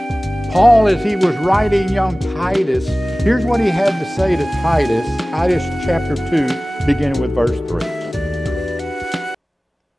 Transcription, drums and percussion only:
0.10 kick medium
0.10 closed hi-hat soft
0.23 closed hi-hat medium
0.44 closed hi-hat soft
0.56 closed hi-hat medium
0.89 closed hi-hat medium
1.10 closed hi-hat soft
1.21 finger snap medium
1.21 snare loud
1.21 closed hi-hat medium
1.43 closed hi-hat soft
1.53 kick medium
1.53 closed hi-hat medium
1.76 closed hi-hat soft
1.88 closed hi-hat medium
2.10 closed hi-hat soft
2.21 kick medium
2.21 closed hi-hat medium
2.43 closed hi-hat soft
2.54 finger snap medium
2.54 snare loud
2.54 closed hi-hat medium
2.74 kick medium
2.74 closed hi-hat soft
2.87 kick medium
2.87 open hi-hat soft
3.08 snare soft
3.08 closed hi-hat soft
3.19 kick loud
3.19 closed hi-hat medium
3.42 closed hi-hat soft
3.54 closed hi-hat medium
3.74 closed hi-hat soft
3.85 finger snap medium
3.85 snare loud
3.85 closed hi-hat medium
4.17 kick medium
4.17 snare soft
4.17 closed hi-hat medium
4.41 closed hi-hat soft
4.52 closed hi-hat medium
4.73 kick medium
4.85 closed hi-hat medium
5.07 closed hi-hat soft
5.18 finger snap medium
5.18 snare loud
5.18 closed hi-hat medium
5.38 kick medium
5.38 closed hi-hat soft
5.51 closed hi-hat medium
5.72 closed hi-hat soft
5.83 closed hi-hat medium
6.05 closed hi-hat soft
6.16 closed hi-hat medium
6.37 closed hi-hat soft
6.48 finger snap medium
6.48 snare loud
6.48 closed hi-hat medium
6.80 kick medium
6.80 closed hi-hat medium
7.03 closed hi-hat soft
7.14 closed hi-hat medium
7.47 kick medium
7.47 closed hi-hat medium
7.68 closed hi-hat soft
7.80 finger snap medium
7.80 snare loud
7.80 closed hi-hat medium
8.01 closed hi-hat soft
8.13 kick medium
8.13 closed hi-hat medium
8.34 closed hi-hat soft
8.45 kick loud
8.45 closed hi-hat medium
8.68 closed hi-hat soft
8.79 closed hi-hat medium
9.00 closed hi-hat soft
9.12 finger snap medium
9.12 snare loud
9.12 closed hi-hat medium

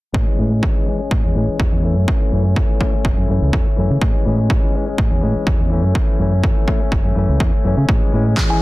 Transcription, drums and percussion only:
0.14 kick loud
0.63 kick loud
1.11 kick loud
1.60 kick loud
2.08 kick loud
2.56 kick loud
2.81 kick medium
3.05 kick loud
3.53 kick loud
4.02 kick loud
4.50 kick loud
4.98 kick loud
5.47 kick loud
5.95 kick loud
6.44 kick loud
6.68 kick medium
6.92 kick loud
7.40 kick loud
7.89 kick loud
8.37 kick loud
8.37 clap loud

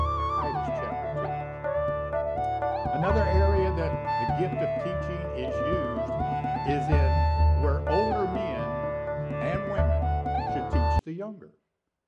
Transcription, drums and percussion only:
0.20 tabla na medium
0.44 tabla te medium
0.68 tabla te medium
0.92 tabla te medium
1.16 tabla tin medium
1.40 tabla na medium
1.64 tabla na medium
1.88 tabla ke medium
2.13 tabla na medium
2.38 tabla ke medium
2.62 tabla na medium
2.85 tabla ke medium
3.09 tabla na medium
3.09 tabla ge medium
3.34 tabla ge medium
3.57 tabla tin medium
3.57 tabla ge medium
3.81 tabla na medium
3.93 tabla ke medium
4.05 tabla na medium
4.29 tabla ke medium
4.40 tabla te soft
4.52 tabla te medium
4.76 tabla te medium
5.01 tabla tin medium
5.25 tabla na medium
5.48 tabla te medium
5.60 tabla te medium
5.73 tabla ke medium
5.85 tabla te medium
5.96 tabla te medium
6.08 tabla te medium
6.20 tabla ke medium
6.32 tabla te medium
6.44 tabla te medium
6.56 tabla te medium
6.68 tabla ke soft
6.81 tabla te medium
6.92 tabla na medium
6.92 tabla ge medium
7.16 tabla ge medium
7.39 tabla tin medium
7.39 tabla ge medium
7.63 tabla na medium
7.87 tabla na medium
8.11 tabla te medium
8.35 tabla te medium
8.59 tabla te medium
8.83 tabla tin medium
9.07 tabla na medium
9.30 tabla te medium
9.43 tabla te medium
9.54 tabla ke medium
9.67 tabla te medium
9.78 tabla na medium
9.78 tabla ge medium
10.02 tabla te medium
10.26 tabla te medium
10.38 tabla te medium
10.49 tabla ke medium
10.61 tabla te medium
10.73 tabla na medium
10.73 tabla ge medium
10.96 tabla ge medium

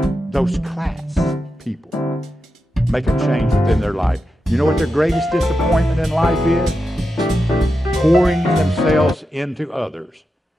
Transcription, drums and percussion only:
0.02 closed hi-hat soft
0.34 closed hi-hat medium
0.65 closed hi-hat soft
0.97 closed hi-hat soft
1.17 closed hi-hat soft
1.28 closed hi-hat soft
1.60 closed hi-hat soft
1.91 closed hi-hat soft
2.23 closed hi-hat soft
2.43 closed hi-hat soft
2.55 closed hi-hat soft
2.86 closed hi-hat medium
3.07 closed hi-hat soft
3.19 closed hi-hat soft
3.50 closed hi-hat medium
3.71 closed hi-hat soft
3.82 closed hi-hat soft
4.15 closed hi-hat medium
4.46 kick soft
4.46 ride medium
4.77 kick soft
4.77 hi-hat pedal medium
4.77 ride medium
5.09 kick soft
5.09 ride medium
5.40 kick soft
5.40 hi-hat pedal medium
5.40 ride medium
5.60 ride soft
5.71 kick soft
5.71 ride medium
6.04 kick soft
6.04 hi-hat pedal medium
6.04 ride medium
6.24 kick medium
6.24 ride medium
6.35 kick soft
6.35 ride medium
6.66 kick soft
6.66 hi-hat pedal medium
6.66 ride medium
6.86 ride medium
6.97 kick soft
6.97 ride medium
7.19 snare medium
7.29 kick soft
7.29 hi-hat pedal medium
7.29 ride medium
7.61 kick soft
7.61 ride medium
7.93 kick soft
7.93 hi-hat pedal medium
7.93 ride medium
8.25 kick soft
8.25 ride medium
8.55 kick soft
8.55 hi-hat pedal medium
8.55 ride medium
8.89 mid tom medium
9.09 mid tom medium

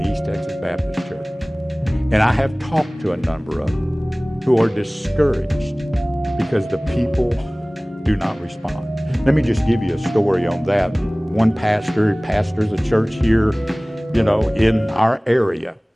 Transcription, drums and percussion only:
0.04 kick loud
0.04 closed hi-hat medium
0.34 snare soft
0.34 closed hi-hat soft
0.49 closed hi-hat medium
0.78 kick medium
0.78 closed hi-hat soft
0.94 snare loud
0.94 closed hi-hat medium
1.25 closed hi-hat soft
1.41 closed hi-hat medium
1.70 closed hi-hat soft
1.86 kick medium
1.86 closed hi-hat medium
2.16 closed hi-hat soft
2.30 kick medium
2.30 closed hi-hat medium
2.61 closed hi-hat soft
2.76 snare loud
2.76 closed hi-hat medium
3.06 closed hi-hat soft
3.24 kick medium
3.24 closed hi-hat medium
3.51 closed hi-hat medium
3.67 kick loud
3.67 closed hi-hat medium
4.12 closed hi-hat medium
4.42 closed hi-hat soft
4.57 snare loud
4.57 closed hi-hat medium
5.04 closed hi-hat medium
5.33 closed hi-hat soft
5.50 kick medium
5.50 closed hi-hat medium
5.80 closed hi-hat soft
5.94 kick medium
5.94 closed hi-hat medium
6.25 snare soft
6.25 closed hi-hat soft
6.40 snare loud
6.40 closed hi-hat medium
6.70 closed hi-hat soft
6.87 closed hi-hat medium
7.14 kick medium
7.14 closed hi-hat medium
7.31 kick loud
7.31 closed hi-hat medium
7.76 closed hi-hat medium
8.05 kick medium
8.05 closed hi-hat soft
8.21 snare loud
8.21 closed hi-hat medium
8.68 closed hi-hat medium
8.97 closed hi-hat soft
9.14 kick medium
9.14 closed hi-hat medium
9.43 closed hi-hat soft
9.57 kick medium
9.57 closed hi-hat medium
9.89 closed hi-hat soft
10.04 snare loud
10.04 closed hi-hat medium
10.34 closed hi-hat soft
10.51 closed hi-hat medium
10.79 closed hi-hat medium
10.95 kick loud
10.95 closed hi-hat medium
11.39 closed hi-hat medium
11.69 closed hi-hat soft
11.85 snare loud
11.85 closed hi-hat medium
12.32 closed hi-hat medium
12.61 closed hi-hat soft
12.78 kick medium
12.78 closed hi-hat medium
13.07 closed hi-hat soft
13.21 kick medium
13.21 closed hi-hat medium
13.52 snare soft
13.52 closed hi-hat soft
13.67 snare loud
13.67 closed hi-hat medium
13.97 closed hi-hat soft
14.15 closed hi-hat medium
14.41 kick medium
14.41 closed hi-hat medium
14.59 kick loud
14.59 closed hi-hat medium
14.89 snare soft
14.89 closed hi-hat soft

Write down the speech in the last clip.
East Texas Baptist church. And I have talked to a number of them who are discouraged because the people do not respond. Let me just give you a story on that. One pastor pastors a church here, you know, in our area.